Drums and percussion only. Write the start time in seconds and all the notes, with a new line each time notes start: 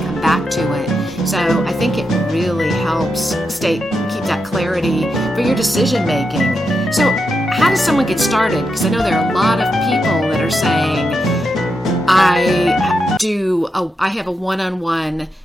0.26 snare, hi-hat pedal
0.57 brush sweep, snare
0.87 snare, hi-hat pedal
1.07 snare
1.18 brush sweep, snare
1.49 snare, hi-hat pedal
1.68 snare
1.79 brush sweep, snare
2.09 snare, hi-hat pedal
2.29 snare
2.40 brush sweep, snare
2.70 snare, hi-hat pedal
3.00 brush sweep, snare
3.19 snare
3.30 snare, hi-hat pedal
3.49 snare
3.61 brush sweep, snare
3.92 snare, hi-hat pedal
4.11 snare
4.23 brush sweep, snare
4.53 snare, hi-hat pedal
4.73 snare
4.83 brush sweep, snare
5.14 snare, hi-hat pedal
5.44 brush sweep, snare
5.75 snare, hi-hat pedal
5.93 snare
6.06 brush sweep, snare
6.35 snare, hi-hat pedal
6.55 snare
6.66 brush sweep, snare
6.97 snare, hi-hat pedal
7.16 snare
7.27 brush sweep, snare
7.58 snare, hi-hat pedal
7.77 snare
7.88 brush sweep, snare
8.19 snare, hi-hat pedal
8.49 brush sweep, snare
8.80 snare, hi-hat pedal
8.99 kick, snare
9.11 brush sweep, snare
9.41 snare, hi-hat pedal
9.72 brush sweep, snare
10.02 snare, hi-hat pedal
10.33 brush sweep, snare
10.63 snare, hi-hat pedal
10.94 brush sweep, snare
11.13 snare
11.24 snare, hi-hat pedal
11.43 snare
11.55 brush sweep, snare
11.85 snare, hi-hat pedal
12.16 brush sweep, snare
12.46 snare, hi-hat pedal
12.77 brush sweep, snare
13.07 snare, hi-hat pedal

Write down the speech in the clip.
come back to it. So I think it really helps stay keep that clarity for your decision making. So how does someone get started? Because I know there are a lot of people that are saying, I do a, I have a one-on-one